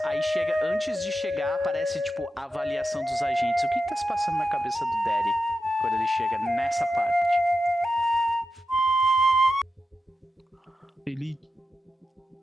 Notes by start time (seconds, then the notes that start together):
Already playing: D#5
0.96 C#5
2.51 D#5
3.02 F5
3.89 G#5
4.75 A#5
5.61 A5
6.46 F5
7.84 A#5
8.70 C6
9.51 C#6